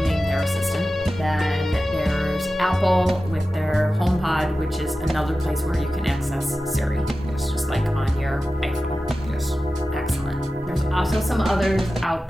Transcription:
<<
  \new Staff \with { instrumentName = "Lead electric guitar" } { \time 12/8 \key des \mixolydian \tempo 4. = 60 fes''8 des''8 des''8 bes'8 bes'8 des''8 des''4. r4. | r1. | r1. | }
  \new Staff \with { instrumentName = "Tonewheel organ" } { \time 12/8 \key des \mixolydian <fes' aes' bes' des''>1. | <ees' f' aes' ces''>1. | <ees' f' aes' ces''>1. | }
  \new Staff \with { instrumentName = "Fingered electric bass" } { \clef bass \time 12/8 \key des \mixolydian ges,4. ges,4. ges4 ges,8 ges,4 aes,8 | des,4. des,4. des4 des,8 des,4 aes,,8 | des,4. des,4. des4 des,8 des,4 bes,,8 | }
  \new DrumStaff \with { instrumentName = "Drums" } \drummode { \time 12/8 <hh bd>8 hh8 hh8 <hh sn>8 hh8 <hh bd>8 <hh bd sn>8 hh8 hh8 <hh sn>8 hh8 hh8 | <hh bd>8 hh8 hh8 <hh sn>8 hh8 <hh bd>8 <hh bd sn>8 hh8 hh8 <hh sn>8 hh8 hh8 | <hh bd>8 hh8 hh8 <hh sn>8 hh8 hh8 <hh bd sn>8 hh8 hh8 sn8 sn16 sn16 sn16 sn16 | }
>>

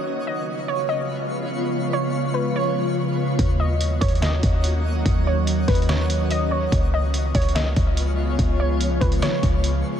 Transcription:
<<
  \new Staff \with { instrumentName = "Synth pluck" } { \time 4/4 \key des \mixolydian \tempo 4 = 144 r8 ees''4 des''8 ees''4 r4 | r8 des''4 ces''8 des''2 | r8 ees''4 des''8 ees''4 r4 | r8 des''4 ces''8 des''4 ees''8 des''8 |
r8 ees''4 des''8 ees''4 r4 | r8 des''4 ces''8 des''2 | }
  \new Staff \with { instrumentName = "Synth texture" } { \time 4/4 \key des \mixolydian <ces' f' des''>1~ | <ces' f' des''>1 | <des' ges' ees''>1~ | <des' ges' ees''>1 |
<ces' f' des''>1~ | <ces' f' des''>1 | }
  \new Staff \with { instrumentName = "Ambient pad" } { \clef bass \time 4/4 \key des \mixolydian <des f aes ces' f'>1~ | <des f aes ces' f'>1 | <ees ges bes des' ges'>1~ | <ees ges bes des' ges'>1 |
<des f aes ces' f'>1~ | <des f aes ces' f'>1 | }
  \new Staff \with { instrumentName = "808-style bass" } { \clef bass \time 4/4 \key des \mixolydian r1 | r1 | ees,4. ees,4 ees,4. | ees,4. ees,2~ ees,8 |
des,4. des,4 des,4. | des,4. des,8 r8 des,4 r8 | }
  \new DrumStaff \with { instrumentName = "Drums" } \drummode { \time 4/4 r4 r4 r4 r4 | r4 r4 r4 r4 | <hh bd>4 \tuplet 3/2 { hh16 r16 r16 <hh bd>16 hh16 hh16 } <hh sn>8 <hh bd>8 hh4 | <hh bd>4 \tuplet 3/2 { hh16 r16 r16 <hh hho bd>16 hh16 hh16 } <hh sn>8 hh8 hh4 |
<hh bd>4 \tuplet 3/2 { hh16 r16 r16 <hh bd>16 hh16 hh16 } <hh sn>8 <hh bd>8 hh4 | <hh bd>4 hh8 <hh bd>16 hh16 <hh sn>8 <hh bd>8 hh4 | }
>>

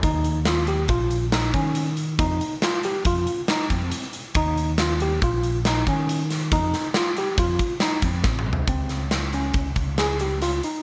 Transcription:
<<
  \new Staff \with { instrumentName = "Tine electric piano" } { \time 5/4 \key f \minor \tempo 4 = 138 ees'4 f'8 g'8 f'4 ees'8 des'4 r8 | ees'4 f'8 g'8 f'4 ees'8 c'4 r8 | ees'4 f'8 g'8 f'4 ees'8 des'4 r8 | ees'4 f'8 g'8 f'4 ees'8 c'4 r8 |
c'4 r8 des'4 r8 aes'8 g'8 f'8 ees'8 | }
  \new Staff \with { instrumentName = "Fretless electric bass" } { \clef bass \time 5/4 \key f \minor ees,2 bes,,4. ees4. | f,8 r4. f,8 r4 f,8 r4 | ees,2 bes,,4. ees4. | f,8 r4. f,8 r4 f,8 a,,8 c,8 |
des,2 des,8 des,2 r8 | }
  \new DrumStaff \with { instrumentName = "Drums" } \drummode { \time 5/4 <hh bd>8 hh8 <hh sn>8 hh8 <hh bd>8 hh8 <hh sn>8 <hh bd>8 hh8 hh8 | <hh bd>8 hh8 <hh sn>8 hh8 <hh bd>8 hh8 <hh sn>8 <hh bd>8 hh8 hh8 | <hh bd>8 hh8 <hh sn>8 hh8 <hh bd>8 hh8 <hh sn>8 <hh bd>8 hh8 <hh sn>8 | <hh bd>8 <hh sn>8 <hh sn>8 hh8 <hh bd>8 <hh bd>8 <hh sn>8 <hh bd>8 \tuplet 3/2 { <bd sn>8 toml8 tomfh8 } |
<hh bd>8 <hh sn>8 <hh sn>8 hh8 <hh bd>8 <hh bd>8 <hh sn>8 hh8 <hh sn>8 hh8 | }
>>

